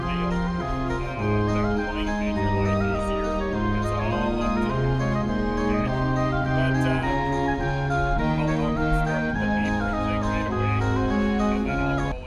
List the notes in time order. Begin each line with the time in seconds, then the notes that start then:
Already playing: F4 G4 C6
0.01 F3 G#4
0.31 C4 F4 A#4
0.47 C5
0.60 C3 F4 G#4
0.90 C4 F4 A#4
1.06 C5
1.18 G#2 D#4 G#4 C5 C6
1.48 G#3 C4 D#4 D#5
1.64 F5
1.77 G#3 D#4 G5 C6
2.06 G#3 C4 D#4 G#5
2.35 G2 G4 A#5 D#6
2.65 A#3 D#4 D#5
2.81 F5
2.94 G3 D#4 D#5 A#5
3.24 A#3 D#4
3.40 C#5
3.53 G#2 F4 C5 C6
3.82 G#3 D#4 D#5
3.99 C#5
4.11 A#2 C5 D#6
4.41 G#3 D#4 G#4
4.57 A#4
4.70 C3 G#4 C5 C6
4.99 G#3 D#4 C#5
5.15 D#5
5.28 A#2 D#4 G#4 C5 C6
5.57 G#3 D#4 C#5
5.73 D#5
5.86 C3 D#4 G4 C5 C6
6.15 D#4 G4 D#5 C6
6.32 F5
6.44 C3 D#4 G4 G5 C6
6.73 D#4 G4 G#5 C6
7.02 C#3 C#4 F4 G#5 A#5
7.32 C#4 F4 G#4 G#5
7.48 G#5
7.60 C#3 C#4 F4 G5 G#5
7.89 C#4 F4 G#4 F5 G#5
8.18 D#3 A#3 D#4 A#4 G5
8.47 A#3 D#4 G4 C#5 G5
8.63 D#5
8.76 D#3 A#3 D#4 F5 G5
9.05 A#3 D#4 G4 G5
9.34 G#2 C4 D#4 G#5
9.64 C4 D#4 G#4 G#5
9.80 F5
9.92 G#2 C4 D#4 D#5 G#5
10.21 C4 D#4 G#4 C5 G#5
10.51 G#2 C4 F#4 G#4 G#5
10.81 C4 F#4 G#4 A#4
10.96 C5
11.10 G#3 C#5
11.39 C4 F#4 G#4 D#5
11.68 C#3 C#4 F4 F5 G#5
11.98 C#4 F4 G#4 C#5